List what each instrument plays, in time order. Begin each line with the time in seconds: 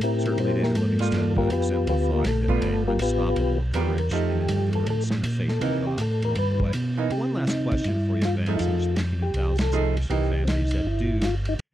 0.00 tonewheel organ A2 C4 E4 G4 A#4, hi-hat pedal, ride
0.25 ride
0.37 tonewheel organ A#2 C4 E4 G4 C5, ride
0.63 tonewheel organ A#3 E4 G4 A#4, snare
0.74 tonewheel organ G#2 A#3 A4, hi-hat pedal, ride
0.99 hollow-body jazz guitar G3 F4, ride
1.12 tonewheel organ G2, snare, ride
1.36 tonewheel organ A#3 F4 G4 A#4, kick
1.49 tonewheel organ F2 B3 F4 G4 B4, hi-hat pedal, ride
1.87 tonewheel organ D2 B3 F4 G4 B4, ride
2.12 tonewheel organ A#3 F4 G4 A#4
2.24 tonewheel organ A#1 A3 A4, snare, hi-hat pedal, ride
2.48 hollow-body jazz guitar G3 B3 F4, kick
2.61 tonewheel organ G1, ride
2.88 tonewheel organ A#3 F4 G4 A#4
2.98 tonewheel organ A1 B3 F4 G4 B4, hi-hat pedal, ride
3.36 tonewheel organ B1, ride
3.74 tonewheel organ E2 G4, hollow-body jazz guitar G3 B3 F4 A#4, hi-hat pedal, ride
3.98 tonewheel organ A#4, ride
4.11 tonewheel organ F2 G4, hollow-body jazz guitar F3 A3 D#4, ride
4.48 tonewheel organ G2, hi-hat pedal, ride
4.73 tonewheel organ A4, ride
4.86 tonewheel organ A2, ride
4.90 tonewheel organ A4
5.11 snare
5.23 tonewheel organ A#2, hi-hat pedal, ride
5.48 tonewheel organ A4, snare
5.61 tonewheel organ C3 A#4, hollow-body jazz guitar E3 A#3 D#4, ride
5.87 tonewheel organ G4
5.98 tonewheel organ A2 A4, hi-hat pedal, ride
6.22 tonewheel organ A#4, ride
6.35 tonewheel organ G2 B4, ride
6.60 kick
6.73 tonewheel organ B2, hi-hat pedal, ride
6.97 hollow-body jazz guitar E3 A#3 D#4
7.10 tonewheel organ C3 G4, ride
7.36 tonewheel organ E4
7.47 tonewheel organ D#4, snare, hi-hat pedal, ride
7.72 kick, ride
7.84 tonewheel organ G2, ride
7.88 tonewheel organ E4
8.22 tonewheel organ F4, snare, hi-hat pedal, ride
8.46 hollow-body jazz guitar F3 A3 D#4 G#4, tonewheel organ D#4, ride
8.56 tonewheel organ F2 E4, ride
8.61 tonewheel organ F4
8.96 snare, hi-hat pedal, ride
9.22 tonewheel organ G4
9.34 tonewheel organ C2, ride
9.59 tonewheel organ A4, snare, ride
9.72 hollow-body jazz guitar F3 A3 D#4 G#4, hi-hat pedal
9.97 ride
10.10 tonewheel organ C2 G4, hollow-body jazz guitar E3 A#3 D#4, ride
10.45 tonewheel organ C4, snare, hi-hat pedal, ride
10.49 tonewheel organ D#4
10.71 ride
10.84 tonewheel organ G1 E4
11.21 tonewheel organ F4, snare, hi-hat pedal, ride
11.45 tonewheel organ D#4, ride